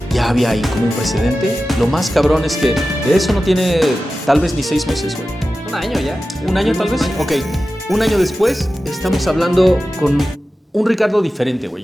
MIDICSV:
0, 0, Header, 1, 7, 480
1, 0, Start_track
1, 0, Key_signature, -1, "minor"
1, 0, Tempo, 530973
1, 99, Time_signature, 4, 2, 24, 8
1, 9375, End_track
2, 0, Start_track
2, 0, Title_t, "Violin section"
2, 0, Program_c, 0, 48
2, 581, Note_on_c, 0, 67, 92
2, 803, Note_off_c, 0, 67, 0
2, 818, Note_on_c, 0, 69, 95
2, 1059, Note_off_c, 0, 69, 0
2, 1059, Note_on_c, 0, 73, 113
2, 1779, Note_off_c, 0, 73, 0
2, 2018, Note_on_c, 0, 74, 127
2, 3423, Note_off_c, 0, 74, 0
2, 4182, Note_on_c, 0, 70, 100
2, 4404, Note_off_c, 0, 70, 0
2, 4419, Note_on_c, 0, 67, 102
2, 4659, Note_off_c, 0, 67, 0
2, 4661, Note_on_c, 0, 65, 89
2, 4900, Note_off_c, 0, 65, 0
2, 4901, Note_on_c, 0, 64, 98
2, 5380, Note_off_c, 0, 64, 0
2, 5380, Note_on_c, 0, 62, 91
2, 5860, Note_off_c, 0, 62, 0
2, 5860, Note_on_c, 0, 65, 105
2, 6579, Note_on_c, 0, 69, 89
2, 6580, Note_off_c, 0, 65, 0
2, 6809, Note_off_c, 0, 69, 0
2, 6820, Note_on_c, 0, 69, 97
2, 7504, Note_off_c, 0, 69, 0
2, 8018, Note_on_c, 0, 70, 104
2, 8242, Note_off_c, 0, 70, 0
2, 8260, Note_on_c, 0, 67, 105
2, 8497, Note_on_c, 0, 65, 92
2, 8499, Note_off_c, 0, 67, 0
2, 8721, Note_off_c, 0, 65, 0
2, 8736, Note_on_c, 0, 64, 98
2, 9217, Note_on_c, 0, 62, 95
2, 9218, Note_off_c, 0, 64, 0
2, 9375, Note_off_c, 0, 62, 0
2, 9375, End_track
3, 0, Start_track
3, 0, Title_t, "String machine"
3, 0, Program_c, 1, 50
3, 98, Note_on_c, 1, 57, 81
3, 98, Note_on_c, 1, 69, 76
3, 98, Note_on_c, 1, 73, 79
3, 98, Note_on_c, 1, 76, 93
3, 1999, Note_off_c, 1, 69, 0
3, 1999, Note_off_c, 1, 73, 0
3, 1999, Note_off_c, 1, 76, 0
3, 2000, Note_off_c, 1, 57, 0
3, 2019, Note_on_c, 1, 50, 87
3, 2020, Note_on_c, 1, 53, 91
3, 2020, Note_on_c, 1, 62, 76
3, 2020, Note_on_c, 1, 64, 75
3, 3920, Note_off_c, 1, 50, 0
3, 3920, Note_off_c, 1, 53, 0
3, 3920, Note_off_c, 1, 62, 0
3, 3921, Note_off_c, 1, 64, 0
3, 9375, End_track
4, 0, Start_track
4, 0, Title_t, "Tine electric piano"
4, 0, Program_c, 2, 4
4, 99, Note_on_c, 2, 64, 91
4, 100, Note_on_c, 2, 45, 95
4, 100, Note_on_c, 2, 57, 89
4, 100, Note_on_c, 2, 61, 89
4, 100, Note_on_c, 2, 73, 107
4, 790, Note_off_c, 2, 64, 0
4, 791, Note_off_c, 2, 45, 0
4, 791, Note_off_c, 2, 57, 0
4, 791, Note_off_c, 2, 61, 0
4, 791, Note_off_c, 2, 73, 0
4, 819, Note_on_c, 2, 64, 87
4, 820, Note_on_c, 2, 45, 90
4, 820, Note_on_c, 2, 57, 85
4, 820, Note_on_c, 2, 61, 87
4, 820, Note_on_c, 2, 73, 101
4, 1991, Note_off_c, 2, 45, 0
4, 1991, Note_off_c, 2, 57, 0
4, 1991, Note_off_c, 2, 61, 0
4, 1991, Note_off_c, 2, 64, 0
4, 1991, Note_off_c, 2, 73, 0
4, 2019, Note_on_c, 2, 53, 97
4, 2019, Note_on_c, 2, 62, 91
4, 2019, Note_on_c, 2, 64, 91
4, 2019, Note_on_c, 2, 69, 108
4, 2710, Note_off_c, 2, 53, 0
4, 2710, Note_off_c, 2, 62, 0
4, 2710, Note_off_c, 2, 64, 0
4, 2710, Note_off_c, 2, 69, 0
4, 2738, Note_on_c, 2, 53, 100
4, 2738, Note_on_c, 2, 62, 91
4, 2738, Note_on_c, 2, 69, 108
4, 2739, Note_on_c, 2, 64, 90
4, 3045, Note_off_c, 2, 53, 0
4, 3045, Note_off_c, 2, 62, 0
4, 3045, Note_off_c, 2, 64, 0
4, 3045, Note_off_c, 2, 69, 0
4, 3938, Note_on_c, 2, 58, 83
4, 3938, Note_on_c, 2, 62, 78
4, 3938, Note_on_c, 2, 65, 80
4, 3938, Note_on_c, 2, 74, 98
4, 3939, Note_on_c, 2, 46, 88
4, 4630, Note_off_c, 2, 46, 0
4, 4630, Note_off_c, 2, 58, 0
4, 4630, Note_off_c, 2, 62, 0
4, 4630, Note_off_c, 2, 65, 0
4, 4630, Note_off_c, 2, 74, 0
4, 4659, Note_on_c, 2, 58, 77
4, 4659, Note_on_c, 2, 74, 93
4, 4660, Note_on_c, 2, 46, 86
4, 4660, Note_on_c, 2, 53, 76
4, 4660, Note_on_c, 2, 62, 79
4, 5830, Note_off_c, 2, 58, 0
4, 5830, Note_off_c, 2, 74, 0
4, 5831, Note_off_c, 2, 46, 0
4, 5831, Note_off_c, 2, 53, 0
4, 5831, Note_off_c, 2, 62, 0
4, 5859, Note_on_c, 2, 53, 96
4, 5859, Note_on_c, 2, 57, 85
4, 5859, Note_on_c, 2, 62, 85
4, 5859, Note_on_c, 2, 69, 100
4, 6550, Note_off_c, 2, 53, 0
4, 6550, Note_off_c, 2, 57, 0
4, 6550, Note_off_c, 2, 62, 0
4, 6550, Note_off_c, 2, 69, 0
4, 6578, Note_on_c, 2, 53, 90
4, 6578, Note_on_c, 2, 62, 83
4, 6579, Note_on_c, 2, 57, 85
4, 6579, Note_on_c, 2, 69, 101
4, 6885, Note_off_c, 2, 53, 0
4, 6885, Note_off_c, 2, 57, 0
4, 6885, Note_off_c, 2, 62, 0
4, 6885, Note_off_c, 2, 69, 0
4, 7778, Note_on_c, 2, 55, 85
4, 7778, Note_on_c, 2, 60, 82
4, 7778, Note_on_c, 2, 67, 101
4, 7779, Note_on_c, 2, 48, 90
4, 7779, Note_on_c, 2, 53, 87
4, 8470, Note_off_c, 2, 48, 0
4, 8470, Note_off_c, 2, 53, 0
4, 8470, Note_off_c, 2, 55, 0
4, 8470, Note_off_c, 2, 60, 0
4, 8470, Note_off_c, 2, 67, 0
4, 8499, Note_on_c, 2, 48, 89
4, 8499, Note_on_c, 2, 55, 81
4, 8499, Note_on_c, 2, 60, 80
4, 8499, Note_on_c, 2, 67, 93
4, 8500, Note_on_c, 2, 53, 78
4, 9375, Note_off_c, 2, 48, 0
4, 9375, Note_off_c, 2, 53, 0
4, 9375, Note_off_c, 2, 55, 0
4, 9375, Note_off_c, 2, 60, 0
4, 9375, Note_off_c, 2, 67, 0
4, 9375, End_track
5, 0, Start_track
5, 0, Title_t, "Synth arpeggio sound"
5, 0, Program_c, 3, 84
5, 100, Note_on_c, 3, 45, 86
5, 145, Note_off_c, 3, 45, 0
5, 220, Note_on_c, 3, 45, 77
5, 295, Note_off_c, 3, 45, 0
5, 340, Note_on_c, 3, 49, 106
5, 415, Note_off_c, 3, 49, 0
5, 459, Note_on_c, 3, 45, 71
5, 568, Note_off_c, 3, 45, 0
5, 579, Note_on_c, 3, 45, 87
5, 654, Note_off_c, 3, 45, 0
5, 699, Note_on_c, 3, 52, 74
5, 744, Note_off_c, 3, 52, 0
5, 819, Note_on_c, 3, 43, 82
5, 864, Note_off_c, 3, 43, 0
5, 939, Note_on_c, 3, 49, 78
5, 1014, Note_off_c, 3, 49, 0
5, 1058, Note_on_c, 3, 45, 88
5, 1104, Note_off_c, 3, 45, 0
5, 1179, Note_on_c, 3, 45, 72
5, 1254, Note_off_c, 3, 45, 0
5, 1298, Note_on_c, 3, 49, 109
5, 1374, Note_off_c, 3, 49, 0
5, 1419, Note_on_c, 3, 45, 79
5, 1528, Note_off_c, 3, 45, 0
5, 1539, Note_on_c, 3, 45, 85
5, 1614, Note_off_c, 3, 45, 0
5, 1658, Note_on_c, 3, 52, 82
5, 1704, Note_off_c, 3, 52, 0
5, 1779, Note_on_c, 3, 43, 79
5, 1824, Note_off_c, 3, 43, 0
5, 1898, Note_on_c, 3, 49, 76
5, 1974, Note_off_c, 3, 49, 0
5, 2018, Note_on_c, 3, 50, 84
5, 2064, Note_off_c, 3, 50, 0
5, 2138, Note_on_c, 3, 50, 77
5, 2214, Note_off_c, 3, 50, 0
5, 2258, Note_on_c, 3, 53, 105
5, 2334, Note_off_c, 3, 53, 0
5, 2378, Note_on_c, 3, 50, 77
5, 2487, Note_off_c, 3, 50, 0
5, 2498, Note_on_c, 3, 50, 84
5, 2574, Note_off_c, 3, 50, 0
5, 2618, Note_on_c, 3, 57, 76
5, 2664, Note_off_c, 3, 57, 0
5, 2738, Note_on_c, 3, 48, 80
5, 2784, Note_off_c, 3, 48, 0
5, 2858, Note_on_c, 3, 53, 76
5, 2934, Note_off_c, 3, 53, 0
5, 2979, Note_on_c, 3, 50, 83
5, 3024, Note_off_c, 3, 50, 0
5, 3099, Note_on_c, 3, 50, 74
5, 3174, Note_off_c, 3, 50, 0
5, 3219, Note_on_c, 3, 48, 81
5, 3295, Note_off_c, 3, 48, 0
5, 3339, Note_on_c, 3, 50, 81
5, 3448, Note_off_c, 3, 50, 0
5, 3459, Note_on_c, 3, 50, 83
5, 3568, Note_off_c, 3, 50, 0
5, 3578, Note_on_c, 3, 50, 103
5, 3624, Note_off_c, 3, 50, 0
5, 3698, Note_on_c, 3, 57, 80
5, 3811, Note_off_c, 3, 57, 0
5, 3818, Note_on_c, 3, 50, 77
5, 3894, Note_off_c, 3, 50, 0
5, 9375, End_track
6, 0, Start_track
6, 0, Title_t, "Fingered electric bass"
6, 0, Program_c, 4, 33
6, 100, Note_on_c, 4, 33, 105
6, 195, Note_off_c, 4, 33, 0
6, 220, Note_on_c, 4, 33, 78
6, 315, Note_off_c, 4, 33, 0
6, 460, Note_on_c, 4, 33, 79
6, 555, Note_off_c, 4, 33, 0
6, 579, Note_on_c, 4, 33, 101
6, 675, Note_off_c, 4, 33, 0
6, 700, Note_on_c, 4, 45, 77
6, 795, Note_off_c, 4, 45, 0
6, 940, Note_on_c, 4, 33, 83
6, 1035, Note_off_c, 4, 33, 0
6, 1059, Note_on_c, 4, 33, 101
6, 1154, Note_off_c, 4, 33, 0
6, 1179, Note_on_c, 4, 45, 75
6, 1274, Note_off_c, 4, 45, 0
6, 1419, Note_on_c, 4, 33, 81
6, 1514, Note_off_c, 4, 33, 0
6, 1540, Note_on_c, 4, 37, 101
6, 1635, Note_off_c, 4, 37, 0
6, 1659, Note_on_c, 4, 37, 73
6, 1754, Note_off_c, 4, 37, 0
6, 1899, Note_on_c, 4, 37, 80
6, 1994, Note_off_c, 4, 37, 0
6, 2020, Note_on_c, 4, 38, 98
6, 2115, Note_off_c, 4, 38, 0
6, 2140, Note_on_c, 4, 36, 78
6, 2235, Note_off_c, 4, 36, 0
6, 2379, Note_on_c, 4, 36, 78
6, 2475, Note_off_c, 4, 36, 0
6, 2499, Note_on_c, 4, 38, 99
6, 2595, Note_off_c, 4, 38, 0
6, 2620, Note_on_c, 4, 38, 75
6, 2715, Note_off_c, 4, 38, 0
6, 2860, Note_on_c, 4, 38, 82
6, 2955, Note_off_c, 4, 38, 0
6, 2980, Note_on_c, 4, 33, 99
6, 3075, Note_off_c, 4, 33, 0
6, 3101, Note_on_c, 4, 33, 75
6, 3195, Note_off_c, 4, 33, 0
6, 3340, Note_on_c, 4, 38, 81
6, 3435, Note_off_c, 4, 38, 0
6, 3939, Note_on_c, 4, 34, 93
6, 4035, Note_off_c, 4, 34, 0
6, 4060, Note_on_c, 4, 34, 68
6, 4155, Note_off_c, 4, 34, 0
6, 4299, Note_on_c, 4, 34, 72
6, 4394, Note_off_c, 4, 34, 0
6, 4420, Note_on_c, 4, 34, 95
6, 4515, Note_off_c, 4, 34, 0
6, 4540, Note_on_c, 4, 46, 73
6, 4635, Note_off_c, 4, 46, 0
6, 4781, Note_on_c, 4, 34, 78
6, 4875, Note_off_c, 4, 34, 0
6, 4900, Note_on_c, 4, 34, 97
6, 4995, Note_off_c, 4, 34, 0
6, 5261, Note_on_c, 4, 34, 76
6, 5355, Note_off_c, 4, 34, 0
6, 5380, Note_on_c, 4, 38, 94
6, 5475, Note_off_c, 4, 38, 0
6, 5501, Note_on_c, 4, 38, 68
6, 5596, Note_off_c, 4, 38, 0
6, 5741, Note_on_c, 4, 38, 79
6, 5835, Note_off_c, 4, 38, 0
6, 5860, Note_on_c, 4, 38, 94
6, 5955, Note_off_c, 4, 38, 0
6, 5980, Note_on_c, 4, 36, 72
6, 6075, Note_off_c, 4, 36, 0
6, 6220, Note_on_c, 4, 36, 78
6, 6315, Note_off_c, 4, 36, 0
6, 6340, Note_on_c, 4, 38, 93
6, 6435, Note_off_c, 4, 38, 0
6, 6460, Note_on_c, 4, 38, 72
6, 6555, Note_off_c, 4, 38, 0
6, 6699, Note_on_c, 4, 38, 79
6, 6794, Note_off_c, 4, 38, 0
6, 6819, Note_on_c, 4, 33, 96
6, 6915, Note_off_c, 4, 33, 0
6, 6939, Note_on_c, 4, 33, 68
6, 7035, Note_off_c, 4, 33, 0
6, 7180, Note_on_c, 4, 33, 75
6, 7275, Note_off_c, 4, 33, 0
6, 7300, Note_on_c, 4, 38, 96
6, 7395, Note_off_c, 4, 38, 0
6, 7420, Note_on_c, 4, 38, 70
6, 7515, Note_off_c, 4, 38, 0
6, 7660, Note_on_c, 4, 38, 78
6, 7755, Note_off_c, 4, 38, 0
6, 7779, Note_on_c, 4, 36, 97
6, 7875, Note_off_c, 4, 36, 0
6, 7899, Note_on_c, 4, 36, 74
6, 7994, Note_off_c, 4, 36, 0
6, 8139, Note_on_c, 4, 36, 76
6, 8234, Note_off_c, 4, 36, 0
6, 8260, Note_on_c, 4, 36, 97
6, 8355, Note_off_c, 4, 36, 0
6, 8379, Note_on_c, 4, 31, 74
6, 8474, Note_off_c, 4, 31, 0
6, 8621, Note_on_c, 4, 36, 79
6, 8715, Note_off_c, 4, 36, 0
6, 8740, Note_on_c, 4, 36, 95
6, 8835, Note_off_c, 4, 36, 0
6, 8862, Note_on_c, 4, 31, 69
6, 8956, Note_off_c, 4, 31, 0
6, 9100, Note_on_c, 4, 36, 74
6, 9195, Note_off_c, 4, 36, 0
6, 9220, Note_on_c, 4, 41, 97
6, 9315, Note_off_c, 4, 41, 0
6, 9340, Note_on_c, 4, 41, 70
6, 9375, Note_off_c, 4, 41, 0
6, 9375, End_track
7, 0, Start_track
7, 0, Title_t, "Drums"
7, 98, Note_on_c, 9, 42, 83
7, 100, Note_on_c, 9, 36, 110
7, 188, Note_off_c, 9, 42, 0
7, 190, Note_off_c, 9, 36, 0
7, 220, Note_on_c, 9, 42, 52
7, 310, Note_off_c, 9, 42, 0
7, 337, Note_on_c, 9, 46, 107
7, 428, Note_off_c, 9, 46, 0
7, 459, Note_on_c, 9, 42, 53
7, 463, Note_on_c, 9, 48, 76
7, 550, Note_off_c, 9, 42, 0
7, 553, Note_off_c, 9, 48, 0
7, 579, Note_on_c, 9, 36, 111
7, 579, Note_on_c, 9, 38, 116
7, 579, Note_on_c, 9, 42, 75
7, 581, Note_on_c, 9, 39, 92
7, 669, Note_off_c, 9, 42, 0
7, 670, Note_off_c, 9, 36, 0
7, 670, Note_off_c, 9, 38, 0
7, 671, Note_off_c, 9, 39, 0
7, 696, Note_on_c, 9, 42, 59
7, 698, Note_on_c, 9, 48, 75
7, 786, Note_off_c, 9, 42, 0
7, 788, Note_off_c, 9, 48, 0
7, 820, Note_on_c, 9, 46, 126
7, 910, Note_off_c, 9, 46, 0
7, 942, Note_on_c, 9, 48, 75
7, 945, Note_on_c, 9, 42, 60
7, 1033, Note_off_c, 9, 48, 0
7, 1035, Note_off_c, 9, 42, 0
7, 1059, Note_on_c, 9, 36, 111
7, 1065, Note_on_c, 9, 42, 85
7, 1149, Note_off_c, 9, 36, 0
7, 1156, Note_off_c, 9, 42, 0
7, 1183, Note_on_c, 9, 42, 52
7, 1273, Note_off_c, 9, 42, 0
7, 1299, Note_on_c, 9, 46, 108
7, 1390, Note_off_c, 9, 46, 0
7, 1423, Note_on_c, 9, 42, 52
7, 1513, Note_off_c, 9, 42, 0
7, 1535, Note_on_c, 9, 38, 122
7, 1538, Note_on_c, 9, 39, 78
7, 1539, Note_on_c, 9, 36, 109
7, 1540, Note_on_c, 9, 42, 82
7, 1625, Note_off_c, 9, 38, 0
7, 1629, Note_off_c, 9, 36, 0
7, 1629, Note_off_c, 9, 39, 0
7, 1631, Note_off_c, 9, 42, 0
7, 1654, Note_on_c, 9, 48, 75
7, 1659, Note_on_c, 9, 42, 60
7, 1745, Note_off_c, 9, 48, 0
7, 1750, Note_off_c, 9, 42, 0
7, 1781, Note_on_c, 9, 46, 120
7, 1872, Note_off_c, 9, 46, 0
7, 1897, Note_on_c, 9, 42, 54
7, 1988, Note_off_c, 9, 42, 0
7, 2019, Note_on_c, 9, 36, 113
7, 2019, Note_on_c, 9, 42, 79
7, 2109, Note_off_c, 9, 36, 0
7, 2110, Note_off_c, 9, 42, 0
7, 2138, Note_on_c, 9, 42, 57
7, 2229, Note_off_c, 9, 42, 0
7, 2257, Note_on_c, 9, 46, 107
7, 2348, Note_off_c, 9, 46, 0
7, 2376, Note_on_c, 9, 48, 82
7, 2377, Note_on_c, 9, 42, 60
7, 2467, Note_off_c, 9, 48, 0
7, 2468, Note_off_c, 9, 42, 0
7, 2499, Note_on_c, 9, 36, 118
7, 2502, Note_on_c, 9, 42, 77
7, 2503, Note_on_c, 9, 38, 115
7, 2510, Note_on_c, 9, 39, 92
7, 2589, Note_off_c, 9, 36, 0
7, 2592, Note_off_c, 9, 42, 0
7, 2594, Note_off_c, 9, 38, 0
7, 2600, Note_off_c, 9, 39, 0
7, 2621, Note_on_c, 9, 48, 80
7, 2625, Note_on_c, 9, 42, 64
7, 2711, Note_off_c, 9, 48, 0
7, 2715, Note_off_c, 9, 42, 0
7, 2733, Note_on_c, 9, 46, 105
7, 2823, Note_off_c, 9, 46, 0
7, 2859, Note_on_c, 9, 48, 75
7, 2860, Note_on_c, 9, 42, 59
7, 2949, Note_off_c, 9, 48, 0
7, 2951, Note_off_c, 9, 42, 0
7, 2976, Note_on_c, 9, 39, 56
7, 2979, Note_on_c, 9, 36, 111
7, 2979, Note_on_c, 9, 42, 81
7, 3066, Note_off_c, 9, 39, 0
7, 3069, Note_off_c, 9, 42, 0
7, 3070, Note_off_c, 9, 36, 0
7, 3101, Note_on_c, 9, 42, 55
7, 3191, Note_off_c, 9, 42, 0
7, 3216, Note_on_c, 9, 46, 102
7, 3306, Note_off_c, 9, 46, 0
7, 3337, Note_on_c, 9, 42, 55
7, 3428, Note_off_c, 9, 42, 0
7, 3457, Note_on_c, 9, 38, 113
7, 3457, Note_on_c, 9, 42, 81
7, 3459, Note_on_c, 9, 39, 94
7, 3547, Note_off_c, 9, 42, 0
7, 3548, Note_off_c, 9, 38, 0
7, 3550, Note_off_c, 9, 39, 0
7, 3577, Note_on_c, 9, 42, 62
7, 3667, Note_off_c, 9, 42, 0
7, 3706, Note_on_c, 9, 46, 105
7, 3796, Note_off_c, 9, 46, 0
7, 3817, Note_on_c, 9, 42, 52
7, 3908, Note_off_c, 9, 42, 0
7, 3932, Note_on_c, 9, 42, 72
7, 3939, Note_on_c, 9, 36, 109
7, 3943, Note_on_c, 9, 49, 84
7, 4023, Note_off_c, 9, 42, 0
7, 4030, Note_off_c, 9, 36, 0
7, 4033, Note_off_c, 9, 49, 0
7, 4057, Note_on_c, 9, 42, 55
7, 4148, Note_off_c, 9, 42, 0
7, 4178, Note_on_c, 9, 42, 92
7, 4268, Note_off_c, 9, 42, 0
7, 4300, Note_on_c, 9, 42, 55
7, 4390, Note_off_c, 9, 42, 0
7, 4419, Note_on_c, 9, 36, 110
7, 4420, Note_on_c, 9, 38, 120
7, 4420, Note_on_c, 9, 42, 70
7, 4510, Note_off_c, 9, 36, 0
7, 4510, Note_off_c, 9, 38, 0
7, 4510, Note_off_c, 9, 42, 0
7, 4539, Note_on_c, 9, 42, 57
7, 4629, Note_off_c, 9, 42, 0
7, 4657, Note_on_c, 9, 42, 101
7, 4748, Note_off_c, 9, 42, 0
7, 4776, Note_on_c, 9, 42, 57
7, 4866, Note_off_c, 9, 42, 0
7, 4896, Note_on_c, 9, 42, 72
7, 4899, Note_on_c, 9, 36, 107
7, 4986, Note_off_c, 9, 42, 0
7, 4990, Note_off_c, 9, 36, 0
7, 5014, Note_on_c, 9, 42, 49
7, 5104, Note_off_c, 9, 42, 0
7, 5137, Note_on_c, 9, 42, 90
7, 5227, Note_off_c, 9, 42, 0
7, 5261, Note_on_c, 9, 42, 57
7, 5351, Note_off_c, 9, 42, 0
7, 5377, Note_on_c, 9, 42, 72
7, 5378, Note_on_c, 9, 38, 110
7, 5380, Note_on_c, 9, 36, 113
7, 5467, Note_off_c, 9, 42, 0
7, 5468, Note_off_c, 9, 38, 0
7, 5470, Note_off_c, 9, 36, 0
7, 5499, Note_on_c, 9, 42, 57
7, 5589, Note_off_c, 9, 42, 0
7, 5622, Note_on_c, 9, 42, 92
7, 5713, Note_off_c, 9, 42, 0
7, 5742, Note_on_c, 9, 42, 50
7, 5833, Note_off_c, 9, 42, 0
7, 5860, Note_on_c, 9, 36, 111
7, 5860, Note_on_c, 9, 42, 72
7, 5950, Note_off_c, 9, 36, 0
7, 5951, Note_off_c, 9, 42, 0
7, 5979, Note_on_c, 9, 42, 50
7, 6069, Note_off_c, 9, 42, 0
7, 6093, Note_on_c, 9, 42, 97
7, 6183, Note_off_c, 9, 42, 0
7, 6218, Note_on_c, 9, 42, 48
7, 6309, Note_off_c, 9, 42, 0
7, 6337, Note_on_c, 9, 38, 119
7, 6340, Note_on_c, 9, 36, 113
7, 6343, Note_on_c, 9, 42, 66
7, 6427, Note_off_c, 9, 38, 0
7, 6430, Note_off_c, 9, 36, 0
7, 6433, Note_off_c, 9, 42, 0
7, 6454, Note_on_c, 9, 42, 52
7, 6545, Note_off_c, 9, 42, 0
7, 6581, Note_on_c, 9, 42, 90
7, 6672, Note_off_c, 9, 42, 0
7, 6696, Note_on_c, 9, 42, 54
7, 6786, Note_off_c, 9, 42, 0
7, 6815, Note_on_c, 9, 42, 76
7, 6819, Note_on_c, 9, 36, 110
7, 6906, Note_off_c, 9, 42, 0
7, 6910, Note_off_c, 9, 36, 0
7, 6944, Note_on_c, 9, 42, 55
7, 7035, Note_off_c, 9, 42, 0
7, 7050, Note_on_c, 9, 42, 91
7, 7141, Note_off_c, 9, 42, 0
7, 7176, Note_on_c, 9, 42, 55
7, 7267, Note_off_c, 9, 42, 0
7, 7297, Note_on_c, 9, 38, 117
7, 7298, Note_on_c, 9, 42, 77
7, 7299, Note_on_c, 9, 36, 112
7, 7387, Note_off_c, 9, 38, 0
7, 7388, Note_off_c, 9, 42, 0
7, 7390, Note_off_c, 9, 36, 0
7, 7419, Note_on_c, 9, 42, 57
7, 7509, Note_off_c, 9, 42, 0
7, 7540, Note_on_c, 9, 42, 100
7, 7630, Note_off_c, 9, 42, 0
7, 7656, Note_on_c, 9, 42, 53
7, 7747, Note_off_c, 9, 42, 0
7, 7776, Note_on_c, 9, 42, 70
7, 7779, Note_on_c, 9, 36, 110
7, 7866, Note_off_c, 9, 42, 0
7, 7870, Note_off_c, 9, 36, 0
7, 7901, Note_on_c, 9, 42, 49
7, 7991, Note_off_c, 9, 42, 0
7, 8017, Note_on_c, 9, 42, 85
7, 8108, Note_off_c, 9, 42, 0
7, 8142, Note_on_c, 9, 42, 55
7, 8233, Note_off_c, 9, 42, 0
7, 8252, Note_on_c, 9, 42, 69
7, 8253, Note_on_c, 9, 38, 114
7, 8260, Note_on_c, 9, 36, 114
7, 8342, Note_off_c, 9, 42, 0
7, 8343, Note_off_c, 9, 38, 0
7, 8350, Note_off_c, 9, 36, 0
7, 8378, Note_on_c, 9, 42, 56
7, 8468, Note_off_c, 9, 42, 0
7, 8503, Note_on_c, 9, 42, 82
7, 8593, Note_off_c, 9, 42, 0
7, 8615, Note_on_c, 9, 42, 53
7, 8706, Note_off_c, 9, 42, 0
7, 8740, Note_on_c, 9, 36, 117
7, 8742, Note_on_c, 9, 42, 66
7, 8830, Note_off_c, 9, 36, 0
7, 8832, Note_off_c, 9, 42, 0
7, 8861, Note_on_c, 9, 42, 52
7, 8952, Note_off_c, 9, 42, 0
7, 8979, Note_on_c, 9, 42, 96
7, 9069, Note_off_c, 9, 42, 0
7, 9097, Note_on_c, 9, 42, 52
7, 9187, Note_off_c, 9, 42, 0
7, 9216, Note_on_c, 9, 38, 110
7, 9216, Note_on_c, 9, 42, 75
7, 9220, Note_on_c, 9, 36, 111
7, 9306, Note_off_c, 9, 42, 0
7, 9307, Note_off_c, 9, 38, 0
7, 9310, Note_off_c, 9, 36, 0
7, 9339, Note_on_c, 9, 42, 58
7, 9375, Note_off_c, 9, 42, 0
7, 9375, End_track
0, 0, End_of_file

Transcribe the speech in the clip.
Ya había ahí como un precedente. Lo más cabrón es que de eso no tiene tal vez ni seis meses, güey. Un año ya. Ya ¿Un año tal vez? un año. Ok. Un año después estamos hablando con un Ricardo diferente, güey.